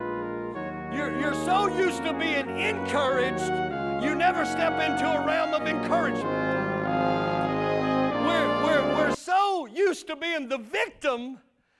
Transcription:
Already playing: bass trombone A#1, trombone G#3, trumpet F4, french horn F4, cornet B4
0.23 cornet A#4
0.54 bass trombone D#2, trombone F#3, french horn D#4, trumpet F#4, cornet C#5
0.87 cornet C#5
1.18 trombone A#3, trumpet G#4
1.51 trumpet F#4, cornet B4
1.82 bass trombone F2, french horn C#4, cornet A#4
2.14 cornet G#4
2.45 bass trombone F#2, trombone A#3, french horn C#4, trumpet F#4, cornet A#4
2.77 cornet B4
3.07 bass trombone D#2, trombone F#3, trumpet F#4, french horn F#4, cornet C#5
3.40 cornet F#5
3.70 bass trombone C#2, trombone G#3, trumpet C#4, french horn F4, cornet F5
4.02 cornet D#5
4.33 bass trombone F#1, trombone A#3, french horn D#4, cornet F#5
4.65 cornet F#5
4.97 french horn C#4, trumpet D#4
5.28 trumpet C#4, cornet F5
5.59 bass trombone A#1, trombone F#3, french horn A#3, cornet D#5
5.90 cornet C#5
6.20 bass trombone G#1, trombone G#3, french horn C4, trumpet F4, cornet C5
6.53 trombone G3
6.85 trombone F3, trumpet G#4, cornet F5
7.48 trombone G#3, french horn C4, cornet D#5
7.81 trombone C4
8.11 bass trombone A#1, trombone A#3, french horn D4, trumpet F4, cornet D5
8.43 trombone G#3
8.74 bass trombone D2, french horn C4, trumpet F4
9.05 french horn A#3, cornet C5

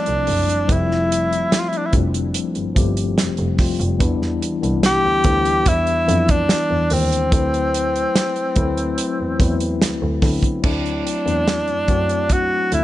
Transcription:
Already playing: tine electric piano F3 G3 A3 C4 D4 E4, tenor saxophone D4
0.06 double bass C2, closed hi-hat
0.27 double bass F#1, open hi-hat
0.49 closed hi-hat
0.67 double bass F1, tine electric piano F3 G3 A3 C4 E4, kick, closed hi-hat
0.72 tenor saxophone E4
0.91 snare
1.12 closed hi-hat
1.33 closed hi-hat
1.52 snare, closed hi-hat
1.59 tenor saxophone F4
1.68 tenor saxophone E4
1.73 closed hi-hat
1.77 tenor saxophone D4
1.86 tenor saxophone E4
1.91 double bass F1, tine electric piano F3 G3 A3 C4 D4, kick, closed hi-hat
2.14 closed hi-hat
2.34 closed hi-hat
2.55 double bass G1, closed hi-hat
2.75 double bass G1, tine electric piano F3 G3 A3 C4 G4, kick, closed hi-hat
2.97 closed hi-hat
3.18 double bass F1, snare, closed hi-hat
3.37 double bass F1, closed hi-hat
3.57 tine electric piano F3 G3 A3 C4 F4, kick, snare, open hi-hat
3.80 double bass F1, closed hi-hat
3.99 double bass E2, tine electric piano E3 G3 B3 D4 E4, kick, closed hi-hat
4.22 snare
4.42 closed hi-hat
4.61 double bass C2, tine electric piano E3 G3 B3 D4 E4, closed hi-hat
4.83 tenor saxophone G4, snare, closed hi-hat
5.04 double bass D2
5.24 double bass D2, tine electric piano E3 G3 B3 D4 E4, kick, closed hi-hat
5.45 closed hi-hat
5.66 double bass E2, tenor saxophone E4, kick, closed hi-hat
5.87 closed hi-hat
6.06 double bass F2, tine electric piano E3 G3 B3 D4 E4, closed hi-hat
6.29 tenor saxophone D4, kick, closed hi-hat
6.49 snare, closed hi-hat
6.70 double bass E2
6.90 double bass D#2, tenor saxophone C4, open hi-hat
7.12 closed hi-hat
7.30 double bass D2, tine electric piano F#3 A3 C4 E4 B4, kick, closed hi-hat
7.54 closed hi-hat
7.74 closed hi-hat
7.96 closed hi-hat
8.15 snare, closed hi-hat
8.36 closed hi-hat
8.55 double bass D2, tine electric piano F#3 A3 C4 E4 B4, kick, closed hi-hat
8.77 closed hi-hat
8.98 closed hi-hat
9.20 double bass E2
9.38 double bass E2, tine electric piano F#3 A3 C4 E4 B4, kick, closed hi-hat
9.60 closed hi-hat
9.81 double bass D2, snare, closed hi-hat
10.02 double bass D2
10.21 double bass D3, tine electric piano F#3 A3 B3 C4 E4, kick, snare, open hi-hat
10.43 kick, closed hi-hat
10.62 double bass D2, tine electric piano F#3 A3 C4 D4 E4, tenor saxophone D4, kick, crash
10.86 closed hi-hat
11.07 closed hi-hat
11.25 double bass E2, tine electric piano F#3 A3 C4 D4 E4, closed hi-hat
11.47 snare, closed hi-hat
11.68 double bass F#2, closed hi-hat
11.88 double bass F#2, tine electric piano F#3 A3 C4 D4 F#4, kick, closed hi-hat
12.09 closed hi-hat
12.29 tenor saxophone F#4, kick, closed hi-hat
12.70 double bass D2, tine electric piano F#3 A3 C4 D4 E4, tenor saxophone E4, closed hi-hat

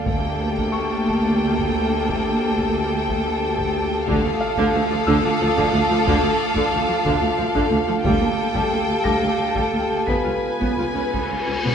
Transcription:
0.06 double bass section D2, cello section D2, viola section A#3, glass harmonica G4 A4 A5, violin section A4 G5, taiko
0.57 taiko
0.72 grand piano C#6
1.08 taiko
1.59 taiko
2.09 taiko
2.58 taiko
3.09 taiko
3.58 taiko
4.07 cello section D2, double bass section D2, viola section D3, glass harmonica F4 A4 F5, violin section A4 F5 D6 D#6, taiko
4.24 cello section D2, viola section A3
4.41 grand piano F5
4.57 cello section D2, viola section D3, taiko
4.74 cello section D2, double bass section D2, viola section A3
4.90 cello section D2, viola section F3
5.07 double bass section D2, cello section D2, viola section D3, grand piano E6, taiko
5.24 cello section D2, viola section A3
5.40 double bass section D2, cello section D2, viola section F3
5.56 cello section D2, viola section D3, taiko
5.73 cello section D2, double bass section D2, viola section A3
5.89 cello section D2, viola section F3
6.06 double bass section D2, cello section D2, viola section D3, taiko
6.23 cello section D2, viola section A3
6.55 cello section D2, viola section D3, taiko
6.72 cello section D2, double bass section D2, viola section A3
6.88 cello section D2, viola section F3
7.05 cello section D2, double bass section D2, viola section D3, taiko
7.21 cello section D2, viola section A3
7.37 cello section D2, double bass section D2, viola section F3
7.54 cello section D2, viola section D3, taiko
7.71 cello section D2, double bass section D2, viola section A3
7.87 cello section D2, viola section F3
8.04 cello section D2, double bass section D2, viola section G3, glass harmonica G4 A4, violin section A4 G5, taiko
8.21 cello section D2, viola section A#3
8.54 cello section D2, viola section G3, taiko
8.71 cello section D2, double bass section D2, viola section A#3
8.87 cello section D2, viola section A3
9.04 cello section D2, double bass section D2, viola section G3, grand piano D6 A#6, taiko
9.21 cello section D2, viola section A#3
9.37 cello section D2, double bass section D2, viola section A3
9.54 cello section D2, viola section G3, taiko
9.72 cello section D2, double bass section D2, viola section A#3
9.88 cello section D2, viola section A3
10.07 cello section C#2, double bass section C#2, viola section B3, violin section B4 G#5, grand piano B6, taiko, cymbal swell
10.11 glass harmonica F4 B4 G#5
10.23 cello section C#2, viola section F4
10.59 cello section C#2, viola section B3, taiko
10.77 cello section C#2, double bass section C#2, viola section F4
10.94 cello section C#2, viola section C#4
11.12 cello section C#2, double bass section C#2, viola section B3, taiko
11.28 cello section C#2, viola section F4
11.46 cello section C#2, double bass section C#2, viola section C#4
11.63 cello section C#2, viola section B3, taiko mid

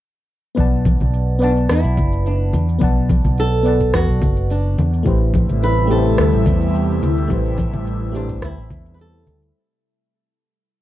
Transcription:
0.55 fretless electric bass B1, fm electric piano B3 B4 D5 F#5, kick, high conga, shaker
0.60 fm electric piano A5
0.85 kick, high conga, shaker
1.00 fretless electric bass B1, low conga, shaker
1.13 shaker
1.39 fm electric piano B3 B4 D5 F#5, shaker
1.43 nylon-string guitar D4, fm electric piano A5
1.57 shaker
1.69 fretless electric bass E2, nylon-string guitar E4, cross-stick, shaker
1.84 fretless electric bass B1
1.97 fretless electric bass F#1, kick, low conga, shaker
2.13 shaker
2.26 nylon-string guitar D4, shaker
2.53 fretless electric bass E2, low conga, shaker
2.69 shaker
2.79 fretless electric bass B1, fm electric piano B3 B4 D5, kick, high conga, shaker
2.83 fm electric piano F#5 A5
3.10 kick, high conga, shaker
3.24 fretless electric bass B1, low conga, shaker
3.38 nylon-string guitar A4, shaker
3.63 fm electric piano B3 B4 D5, shaker
3.67 fm electric piano F#5 A5
3.81 kick, shaker
3.94 fretless electric bass E2, nylon-string guitar F#4, kick, cross-stick, shaker
4.09 fretless electric bass B1
4.22 fretless electric bass F#1, kick, low conga, shaker
4.37 shaker
4.50 nylon-string guitar D4, shaker
4.78 fretless electric bass E2, low conga, shaker
4.93 shaker
5.03 fretless electric bass A1, analog synth pad C3 G3 A3 E4, fm electric piano A3 E4 G4, kick, high conga, shaker
5.07 fm electric piano B4 C5
5.34 kick, high conga, shaker
5.49 fretless electric bass A1, low conga, shaker
5.62 nylon-string guitar B4, shaker
5.87 fm electric piano A3 E4 G4 B4, shaker
5.91 nylon-string guitar A4, fm electric piano C5
6.05 shaker
6.18 fretless electric bass D2, cross-stick, shaker
6.33 fretless electric bass A1
6.46 fretless electric bass E2, kick, low conga, shaker
6.62 shaker
6.75 shaker
7.02 fretless electric bass D2, low conga, shaker
7.18 shaker
7.28 fretless electric bass A1, fm electric piano A3 E4 G4 B4, kick, high conga, shaker
7.33 fm electric piano C5
7.46 shaker
7.58 kick, high conga, shaker
7.73 fretless electric bass A1, low conga, shaker
7.87 shaker
8.12 fm electric piano A3 E4 G4, nylon-string guitar D4, shaker
8.16 fm electric piano B4 C5
8.29 kick, shaker
8.42 fretless electric bass D2, nylon-string guitar E4, kick, cross-stick, shaker
8.57 fretless electric bass A1
8.71 fretless electric bass E2, kick, low conga, shaker
8.86 shaker
8.94 nylon-string guitar B4
8.99 nylon-string guitar A4, shaker
9.27 fretless electric bass D2, low conga, shaker
9.42 shaker

